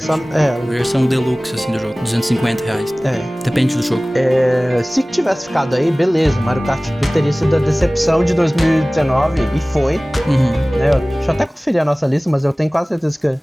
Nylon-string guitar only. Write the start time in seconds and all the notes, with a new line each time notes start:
Already playing: D#4
0.40 F4
0.79 G4
1.19 A4
1.58 C5
1.96 A4
2.36 A4
2.74 G4
3.14 F4
3.53 D4
3.93 F4
4.32 G4
4.71 F4
7.43 G4
7.82 A#4
8.60 C5
9.38 D5
10.16 C5
10.74 A#4
10.96 G4